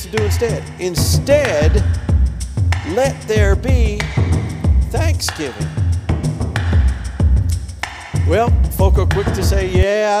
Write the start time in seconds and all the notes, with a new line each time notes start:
0.03 shaker
0.17 finger snap, mid tom, shaker
0.35 shaker
0.49 high conga, shaker
0.66 shaker
0.81 shaker
0.97 finger snap, mid tom, high conga, low conga, shaker
1.13 muted conga, high conga, shaker
1.30 low conga, shaker
1.45 finger snap, shaker
1.61 kick, muted conga, shaker
1.77 mid tom, shaker
1.94 shaker
2.09 kick, shaker
2.25 high conga, shaker
2.41 shaker
2.57 mid tom, shaker
2.72 finger snap, shaker
2.90 shaker
3.05 high conga, shaker
3.21 shaker
3.36 kick, mid tom, shaker
3.52 muted conga, shaker
3.68 kick, shaker
3.85 muted conga, shaker
4.00 finger snap, high conga, shaker
4.17 mid tom, muted conga, low conga, shaker
4.32 high conga, low conga, shaker
4.50 high conga, shaker
4.64 kick, shaker
4.81 high conga, shaker
4.96 mid tom, shaker
5.14 shaker
5.29 finger snap, shaker
5.46 shaker
5.60 high conga, shaker
5.77 mid tom, shaker
5.93 shaker
6.09 finger snap, high conga, low conga, shaker
6.23 muted conga, high conga, shaker
6.40 low conga, shaker
6.56 finger snap, mid tom, shaker
6.72 kick, muted conga, shaker
6.88 shaker
7.05 shaker
7.20 kick, shaker
7.36 mid tom, high conga, shaker
7.52 shaker
7.69 shaker
7.83 finger snap, shaker
8.01 shaker
8.14 mid tom, high conga, shaker
8.32 shaker
8.47 kick, shaker
8.64 muted conga, shaker
8.79 kick, shaker
8.96 mid tom, muted conga, shaker
9.10 finger snap, high conga, shaker
9.26 muted conga, low conga, shaker
9.42 kick, high conga, low conga, shaker
9.60 high conga, shaker
9.75 kick, shaker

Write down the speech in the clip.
to do instead? Instead, let there be thanksgiving. Amen. Well, folk are quick to say, yeah,